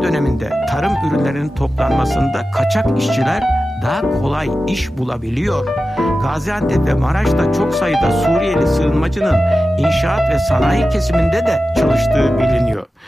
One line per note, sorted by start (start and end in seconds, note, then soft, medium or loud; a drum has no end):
0.00 0.11 D2 medium
0.00 0.27 F#3 medium
0.00 0.27 A3 soft
0.00 0.28 B3 soft
0.00 0.28 D4 medium
0.15 muted upright bass stroke soft
0.26 0.88 D2 medium
0.50 0.61 E5 medium
0.62 0.81 F5 medium
0.83 0.93 G5 medium
0.91 1.53 G1 medium
0.95 1.07 A5 medium
1.12 1.23 F3 medium
1.12 1.23 A3 medium
1.12 1.23 B3 medium
1.12 1.23 D4 medium
1.55 2.17 C2 medium
1.78 1.89 E5 medium
1.89 2.07 E3 soft
1.89 2.07 G3 soft
1.89 2.07 A3 soft
1.89 2.08 D4 soft
1.89 2.10 G5 medium
2.10 2.51 F5 medium
2.19 2.82 G2 medium
2.56 2.85 E5 medium
2.84 3.34 A2 medium
2.84 3.03 G3 medium
2.84 3.04 B3 soft
2.84 3.04 C4 soft
2.84 3.04 D4 medium
3.08 3.19 E5 medium
3.21 3.40 G5 medium
3.37 muted upright bass stroke soft
3.41 3.81 F#5 medium
3.49 3.99 D2 medium
3.86 4.14 D5 medium
4.02 4.13 D2 medium
4.02 4.13 F#3 medium
4.02 4.14 A3 soft
4.02 4.14 B3 soft
4.02 4.14 D4 medium
4.14 4.76 G1 medium
4.46 4.65 F#3 medium
4.46 4.65 A3 soft
4.46 4.65 B3 soft
4.46 4.66 D4 medium
4.79 5.41 D2 medium
5.44 5.74 G1 medium
5.44 5.66 B4 medium
5.67 5.77 D5 medium
5.76 6.06 G#1 medium
5.76 5.97 F#5 medium
5.97 6.08 F3 medium
5.97 6.08 A3 medium
5.97 6.08 B3 medium
5.97 6.08 E4 medium
5.97 6.27 B5 medium
6.08 6.57 G1 medium
6.61 6.72 B1 medium
6.61 6.72 C2 medium
6.61 6.72 E3 medium
6.61 6.72 G3 soft
6.61 6.72 B3 soft
6.61 6.72 D4 medium
6.73 7.34 C2 medium
6.73 6.91 E3 medium
6.73 6.92 G3 medium
6.73 6.92 B3 soft
6.73 6.92 D4 medium
7.25 7.67 E3 medium
7.25 7.67 G3 medium
7.25 7.67 B3 medium
7.25 7.67 D4 medium
7.36 7.98 G1 medium
7.36 7.58 G4 medium
7.60 7.71 B4 medium
7.73 7.91 D5 medium
7.94 8.03 G5 loud
8.01 8.50 G1 medium
8.01 8.20 F3 medium
8.01 8.20 A3 medium
8.01 8.20 A#3 soft
8.01 8.21 D4 medium
8.01 8.23 F5 medium
8.24 8.35 E5 medium
8.35 8.54 D5 medium
8.54 8.65 A#1 medium
8.54 8.96 E3 medium
8.54 8.96 G3 medium
8.54 8.96 A#3 medium
8.54 8.97 D4 medium
8.54 8.85 A#4 medium
8.65 9.14 C2 medium
9.18 9.31 D#5 medium
9.18 muted upright bass stroke soft
9.30 9.91 F2 medium
9.30 9.51 E5 medium
9.51 9.81 D#5 medium
9.84 10.13 E5 medium
9.94 10.34 C2 medium
10.18 10.57 E5 medium
10.37 10.47 F2 medium
10.48 10.57 F#2 medium
10.48 10.60 D#5 medium
10.58 11.20 B1 medium
10.58 10.78 D3 medium
10.58 10.78 F#3 medium
10.58 10.78 A3 medium
10.58 10.78 C#4 medium
10.62 10.80 F5 medium
10.82 11.10 D#5 medium
11.13 11.42 E5 medium
11.22 11.71 E2 medium
11.45 11.86 E5 medium
11.75 11.86 G#1 medium
11.75 11.87 G3 medium
11.75 11.86 B3 medium
11.75 11.87 C4 medium
11.75 11.87 E4 medium
11.75 11.88 D#5 medium
11.87 12.17 A1 medium
11.87 12.08 E5 medium
12.11 12.35 D#5 medium
12.18 12.49 G1 medium
12.18 12.37 G3 medium
12.18 12.38 B3 medium
12.18 12.38 C4 medium
12.18 12.38 E4 medium
12.36 12.38 D#5 medium
12.36 12.70 E5 medium
12.50 12.74 C2 medium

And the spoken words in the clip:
döneminde tarım ürünlerinin toplanmasında kaçak işçiler daha kolay iş bulabiliyor. Gaziantep ve Maraş'ta çok sayıda Suriyeli sığınmacının inşaat ve sanayi kesiminde de çalıştığı biliniyor.